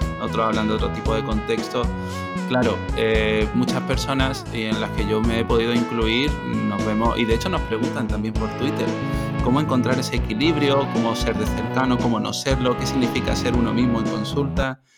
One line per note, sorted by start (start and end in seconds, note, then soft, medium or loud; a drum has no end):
0.00 0.11 E2 loud
0.00 0.26 E2 medium
0.00 0.26 B2 medium
0.00 0.27 E3 medium
0.00 0.32 C#5 medium
0.00 kick loud
0.00 closed hi-hat medium
0.26 0.37 E2 medium
0.26 0.51 E2 medium
0.26 0.51 B2 medium
0.26 0.51 E3 medium
0.26 0.51 G#3 medium
0.26 0.51 B3 medium
0.26 0.52 E4 medium
0.26 0.55 B4 medium
0.26 closed hi-hat medium
0.52 0.94 E2 medium
0.52 0.87 E3 medium
0.52 0.87 G#3 medium
0.52 0.87 B3 medium
0.52 0.88 E4 medium
0.52 0.82 B4 medium
0.52 snare loud
0.52 closed hi-hat medium
0.78 1.04 E2 medium
0.78 1.04 B2 medium
0.78 1.05 E3 medium
0.78 1.06 G#4 medium
0.78 kick medium
0.78 closed hi-hat medium
0.93 snare soft
1.05 1.30 E2 medium
1.05 1.30 B2 medium
1.05 1.26 C#3 medium
1.05 1.32 G#4 medium
1.05 kick loud
1.05 closed hi-hat medium
1.30 1.56 E2 medium
1.30 1.56 B2 medium
1.30 1.55 E3 medium
1.30 1.55 G#3 medium
1.30 1.56 B3 medium
1.30 1.57 E4 medium
1.30 kick medium
1.30 closed hi-hat medium
1.36 1.61 G#4 medium
1.56 1.83 E2 medium
1.56 1.83 B2 medium
1.56 1.83 E3 medium
1.56 1.84 E3 medium
1.56 1.84 G#3 medium
1.56 1.84 B3 medium
1.56 1.84 E4 medium
1.56 1.88 F#4 medium
1.56 snare loud
1.56 closed hi-hat medium
1.83 2.24 F#2 medium
1.83 2.08 F#2 medium
1.83 2.09 C#3 medium
1.83 2.09 F#3 medium
1.83 2.15 B4 medium
1.83 kick loud
1.83 closed hi-hat medium
2.09 2.35 F#2 medium
2.09 2.35 C#3 medium
2.09 2.36 F#3 medium
2.09 closed hi-hat medium
2.14 2.41 C#5 loud
2.35 2.61 F#2 medium
2.35 2.61 C#3 medium
2.35 2.46 F#3 medium
2.35 2.61 F#3 medium
2.35 2.62 A3 medium
2.35 2.63 C#4 medium
2.35 2.63 F#4 medium
2.35 closed hi-hat medium
2.40 2.65 B4 medium
2.62 2.83 F#2 medium
2.62 2.87 F#2 medium
2.62 2.87 C#3 medium
2.62 2.97 F#3 medium
2.62 2.97 A3 medium
2.62 2.97 C#4 medium
2.62 2.97 F#4 medium
2.62 snare medium
2.62 closed hi-hat medium
2.69 2.90 B4 medium
2.88 3.13 F#2 medium
2.88 3.14 C#3 medium
2.88 3.14 F#3 medium
2.88 3.15 G#4 medium
2.88 kick medium
2.88 closed hi-hat medium
3.15 3.35 E2 loud
3.15 3.39 F#2 medium
3.15 3.39 C#3 medium
3.15 kick loud
3.15 closed hi-hat medium
3.19 3.42 G#4 medium
3.41 3.65 F#2 medium
3.41 3.65 C#3 medium
3.41 3.67 F#3 medium
3.41 3.67 A3 medium
3.41 3.68 C#4 medium
3.41 3.68 F#4 medium
3.41 3.67 G#4 medium
3.41 kick medium
3.41 closed hi-hat medium
3.54 3.84 F#3 medium
3.68 3.92 F#2 medium
3.68 3.92 C#3 medium
3.68 4.02 F#3 medium
3.68 3.93 F#3 medium
3.68 4.02 A3 medium
3.68 4.02 C#4 medium
3.68 3.97 F#4 medium
3.68 4.03 F#4 medium
3.68 snare loud
3.68 closed hi-hat medium
3.93 4.03 A#1 medium
3.93 4.17 F#2 medium
3.93 4.18 C#3 medium
3.93 4.20 A4 medium
3.93 kick medium
3.93 closed hi-hat medium
4.20 4.30 A1 loud
4.20 4.45 A2 medium
4.20 4.45 E3 medium
4.20 4.45 A3 medium
4.20 4.44 A4 medium
4.20 kick loud
4.20 closed hi-hat medium
4.46 4.56 A1 medium
4.46 4.69 A2 medium
4.46 4.70 E3 medium
4.46 4.70 A3 medium
4.46 4.71 C#4 medium
4.46 4.71 E4 medium
4.46 closed hi-hat medium
4.71 5.11 A1 medium
4.71 4.96 A2 medium
4.71 5.05 E3 medium
4.71 5.06 A3 medium
4.71 5.06 C#4 medium
4.71 5.06 E4 medium
4.71 5.01 B4 medium
4.71 snare loud
4.71 closed hi-hat medium
4.97 5.22 A2 medium
4.97 5.22 E3 medium
4.97 5.23 A3 medium
4.97 5.26 A4 medium
4.97 kick medium
4.97 closed hi-hat medium
5.23 5.44 F#2 loud
5.23 5.47 A2 medium
5.23 5.47 E3 medium
5.23 5.64 F#4 medium
5.23 kick loud
5.23 closed hi-hat medium
5.48 5.73 A2 medium
5.48 5.73 E3 medium
5.48 5.74 E3 medium
5.48 5.74 A3 medium
5.48 5.74 C#4 medium
5.48 5.75 E4 medium
5.48 kick medium
5.48 closed hi-hat medium
5.62 5.75 G#4 medium
5.74 5.99 A2 medium
5.74 6.10 E3 medium
5.74 5.99 E3 medium
5.74 6.00 A3 medium
5.74 6.10 A3 medium
5.74 6.10 C#4 medium
5.74 6.10 E4 medium
5.74 6.01 A4 medium
5.74 snare loud
5.74 closed hi-hat medium
6.00 6.25 A2 medium
6.00 6.25 E3 medium
6.00 6.55 B4 loud
6.00 kick medium
6.00 closed hi-hat medium
6.27 6.37 A1 medium
6.27 6.52 A2 medium
6.27 6.52 E3 medium
6.27 6.52 A3 medium
6.27 kick loud
6.27 closed hi-hat medium
6.52 6.77 A2 medium
6.52 6.64 A2 medium
6.52 6.78 E3 medium
6.52 6.77 E3 medium
6.52 6.78 A3 medium
6.52 6.79 C#4 medium
6.52 6.79 E4 medium
6.52 7.08 C#5 loud
6.52 closed hi-hat medium
6.79 6.99 A1 medium
6.79 7.13 E3 medium
6.79 7.14 A3 medium
6.79 7.14 C#4 medium
6.79 7.14 E4 medium
6.79 snare loud
6.79 closed hi-hat medium
7.05 7.30 A2 medium
7.05 7.30 E3 medium
7.05 7.31 A3 medium
7.05 8.11 B4 loud
7.05 kick medium
7.05 closed hi-hat medium
7.31 7.51 F#1 medium
7.31 7.55 A2 medium
7.31 7.55 E3 medium
7.31 kick loud
7.31 closed hi-hat medium
7.56 7.82 E3 medium
7.56 7.83 A3 medium
7.56 7.83 C#4 medium
7.56 7.83 E4 medium
7.56 kick medium
7.56 closed hi-hat medium
7.70 8.00 A2 medium
7.83 8.09 A2 medium
7.83 8.18 E3 medium
7.83 8.09 E3 medium
7.83 8.18 A3 medium
7.83 8.09 A3 medium
7.83 8.18 C#4 medium
7.83 8.18 E4 medium
7.83 snare loud
7.83 closed hi-hat medium
8.09 8.20 A2 medium
8.09 8.34 A2 medium
8.09 8.34 E3 medium
8.09 kick medium
8.09 closed hi-hat medium
8.34 10.17 A2 medium
8.34 8.46 A2 medium
8.34 10.17 A2 medium
8.34 10.16 E3 medium
8.34 10.18 E3 medium
8.34 10.18 A3 medium
8.34 10.19 A3 medium
8.34 10.18 C#4 medium
8.34 10.18 E4 medium
8.34 kick loud
8.34 crash medium
8.38 10.19 C#4 medium
8.38 8.80 G#4 medium
8.38 10.19 A4 medium
8.62 8.82 A2 medium
8.79 8.95 B4 medium
8.87 snare loud
8.87 open hi-hat soft
8.93 9.30 C#5 loud
9.02 9.51 C#3 medium
9.14 kick medium
9.33 9.48 C#5 medium
9.38 kick loud
9.38 open hi-hat medium
9.47 9.70 A4 medium
9.67 9.86 A2 medium
9.73 10.18 A4 medium
9.91 snare loud
9.91 open hi-hat soft
10.16 10.27 B1 medium
10.16 12.49 B2 medium
10.16 12.50 B2 medium
10.16 12.50 F#3 medium
10.16 12.51 F#3 medium
10.16 12.51 B3 medium
10.16 12.52 D4 medium
10.16 12.51 D4 medium
10.16 kick loud
10.21 12.52 F#4 medium
10.43 10.53 B1 medium
10.43 10.87 A4 medium
10.43 open hi-hat medium
10.57 10.77 B1 medium
10.86 10.97 C#5 medium
10.95 11.34 D5 loud
10.95 snare loud
10.95 open hi-hat medium
11.21 kick medium
11.34 11.62 F#2 medium
11.34 11.48 D5 medium
11.46 11.70 B4 medium
11.46 kick loud
11.46 open hi-hat medium
11.61 11.80 B2 medium
11.70 12.20 B4 medium
11.86 12.06 B1 medium
11.99 snare medium
11.99 open hi-hat soft
12.49 12.61 C#2 medium
12.49 14.56 C#3 medium
12.49 14.58 E3 medium
12.49 14.57 E3 medium
12.49 14.58 G#3 medium
12.49 14.59 C#4 medium
12.49 12.98 G#4 medium
12.49 kick loud
12.49 open hi-hat soft
12.54 14.59 C#4 medium
12.54 14.59 E4 medium
12.78 12.97 C#2 medium
13.02 13.58 G#4 medium
13.02 snare loud
13.02 open hi-hat soft
13.16 13.65 F#2 medium
13.28 kick medium
13.54 13.83 B4 medium
13.54 kick loud
13.54 open hi-hat medium
13.80 14.00 C#2 medium
13.80 14.32 C#5 loud
14.05 snare loud
14.05 open hi-hat soft
14.32 14.56 E2 medium
14.56 14.63 F#2 medium
14.56 14.63 F#2 loud
14.56 14.63 F#2 medium
14.56 14.63 C#3 medium
14.56 14.63 F#3 medium
14.56 14.63 A3 medium
14.56 14.63 C#4 medium
14.56 14.63 F#4 medium
14.56 14.63 A4 medium
14.56 kick loud
14.56 open hi-hat medium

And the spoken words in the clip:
otros hablan de otro tipo de contexto. Claro, muchas personas y en las que yo me he podido incluir, nos vemos, y de hecho nos preguntan también por Twitter, cómo encontrar ese equilibrio, cómo ser de cercano, cómo no serlo, qué significa ser uno mismo en consulta.